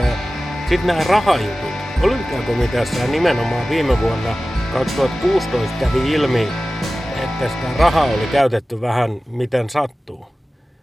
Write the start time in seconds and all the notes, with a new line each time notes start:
Already playing: G3 G4
0.02 G1 G2 D3 G3 B3 D4 G6, kick, crash
0.34 D2 G3 B3 D4, ride
0.66 G1 D3 G3 B3 D4 B6, kick, ride
0.98 G1 G3 B3 D4 B4, snare, ride
1.30 G1 D3 G3 B3 D4 D5 G6, ride
1.62 G1 G3 B3 D4 B4, ride
1.96 G1 G2 D3 G3 B3 D4 G6, kick, ride
2.27 G3 B3 D4, ride
2.59 G1 D3 G3 B3 D4 B6, kick, ride
2.92 G1 G3 B3 D4 B4, snare, ride
3.24 G1 D3 G3 B3 D4 D5 G6, ride
3.57 G1 G3 B3 D4 B4, ride
3.90 A1 A2 E3 A3 C#4 E4 E6, kick, ride
4.21 E1 E3 A3 C#4 E4, ride
4.54 A1 E3 A3 C#4 E4 G6, kick, ride
4.87 A1 A3 C#4 E4, snare, ride
5.19 A1 E3 A3 C#4 E4 G4 E6, ride
5.52 A1 A3 C#4 E4, ride
5.84 A1 A2 E3 A3 C#4 E4 E6, kick, ride
6.16 E3 A3 C#4 E4, ride
6.49 A1 E3 A3 C#4 E4 G6, ride
6.82 A1 A3 C#4 E4, snare, ride
7.13 A1 E3 A3 C#4 E4 G4 E6, ride
7.46 A1 A3 C#4 E4, ride
7.78 E1 E3 G3 B3 E4 G6, kick, crash
8.11 B1 G3 B3 E4, ride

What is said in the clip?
Ja sitten nämä rahajutut. Olympiakomiteassa nimenomaan viime vuonna 2016 kävi ilmi, että sitä rahaa oli käytetty vähän miten sattuu.